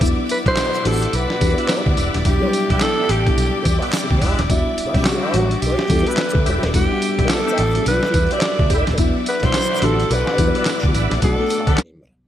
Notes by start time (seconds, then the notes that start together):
Already playing: D5 E5 D6
0.00 E1 F#3 B3 D4 E4 F#5, kick, closed hi-hat, tambourine
0.29 B4, closed hi-hat, tambourine
0.46 B1 B2 F#3 D4 E4 F#4 B4 C5, kick, closed hi-hat
0.57 snare, clap, closed hi-hat, tambourine
0.74 D4 E4 F#4 B4
0.85 A1 B3 D4 F#4 G4 A4, closed hi-hat
1.02 closed hi-hat
1.13 B1 B4, closed hi-hat, tambourine
1.30 snare
1.41 E2 B3 D4 F#4 G4, kick, closed hi-hat, tambourine
1.58 D4 E4 F#4 B4, closed hi-hat
1.69 snare, clap, closed hi-hat, tambourine
1.86 D2, kick
1.97 E1 D4 E4 F#4 B4, closed hi-hat, tambourine
2.14 D#1, snare, closed hi-hat
2.25 E1 F#3 B3 D4 E4 G4 G5, kick, closed hi-hat, tambourine
2.43 G3 B3 D4 E4
2.53 closed hi-hat, tambourine
2.70 B1 D4 E4 F#4 B4, kick, closed hi-hat
2.80 F#3 B3 D4 E4 A4, snare, clap, closed hi-hat, tambourine
2.98 D4 E4 F#4 B4
3.09 A1 G4, closed hi-hat
3.27 G3 B3 D4 E4, kick, closed hi-hat
3.37 B1, closed hi-hat, tambourine
3.65 E2, kick, closed hi-hat, tambourine
3.82 D4 E4 F#4 B4, closed hi-hat
3.93 snare, clap, closed hi-hat, tambourine
4.11 D2, kick
4.21 E1 D4 E4 F#4 B4, kick, open hi-hat, tambourine
4.39 D#1, snare, closed hi-hat
4.50 E1 G3 B3 D4 E4 F#4 E5, kick, closed hi-hat, tambourine
4.78 closed hi-hat, tambourine
4.94 B1 G3 B3 D4 E4 F#4 G4 B4, kick, closed hi-hat
5.05 F#4, snare, clap, closed hi-hat, tambourine
5.22 D4 E4 G4 B4
5.34 A1 G3 B3 D4 F#4, closed hi-hat
5.51 closed hi-hat
5.62 B1 G4, closed hi-hat, tambourine
5.79 snare
5.90 E2 G3 B3 D4 A4, kick, closed hi-hat, tambourine
6.06 D4 E4 G4 B4, closed hi-hat
6.17 snare, clap, closed hi-hat, tambourine
6.35 D2, kick
6.46 E1 D4 E4 G4 B4, closed hi-hat, tambourine
6.63 D#1, snare, closed hi-hat
6.74 E1 G3 B3 D4 E4 G4, kick, closed hi-hat, tambourine
6.91 G3 B3 D4 F#5
7.02 closed hi-hat, tambourine
7.19 B1 D4 E4 G4 B4, kick, closed hi-hat
7.29 G3 B3 D4 G4 A4, snare, clap, closed hi-hat, tambourine
7.47 D4 E4 G4 B4
7.58 A1, closed hi-hat
7.75 G3 B3 D4 F#4, closed hi-hat
7.86 B1 B4, closed hi-hat, tambourine
8.03 snare
8.14 E2, kick, closed hi-hat, tambourine
8.31 D4 E4 G4 B4 D5, closed hi-hat
8.41 snare, clap, closed hi-hat, tambourine
8.59 D2, kick
8.70 E1 D4 E4 G4 B4, kick, closed hi-hat, tambourine
8.87 D#1, snare, closed hi-hat
8.98 E1 F#3 B3 D4 E4 D5 F#5 D6, kick, closed hi-hat, tambourine
9.26 B4, closed hi-hat, tambourine
9.43 B1 B2 F#3 D4 E4 F#4 B4 C5, kick, closed hi-hat
9.53 snare, clap, closed hi-hat, tambourine
9.71 D4 E4 F#4 B4
9.82 A1 B3 D4 F#4 G4 A4, closed hi-hat
10.00 closed hi-hat
10.10 B1 B4, closed hi-hat, tambourine
10.27 snare
10.38 E2 F#3 B3 D4 E4, kick, closed hi-hat, tambourine
10.55 D4 E4 F#4 B4, closed hi-hat
10.65 snare, clap, closed hi-hat, tambourine
10.83 D2, kick
10.94 A1 D4 E4 F#4 B4, closed hi-hat, tambourine
11.11 A#1, snare, closed hi-hat
11.22 B1 A3 B3 D4 F#4 A4 F#5 A5, kick, closed hi-hat, tambourine
11.39 A3 B3 D4 A4
11.50 closed hi-hat, tambourine
11.67 D2 D4 F#4 A4 B4, kick, closed hi-hat
11.78 A3 B3 D4 F#4 B4, snare, clap, closed hi-hat, tambourine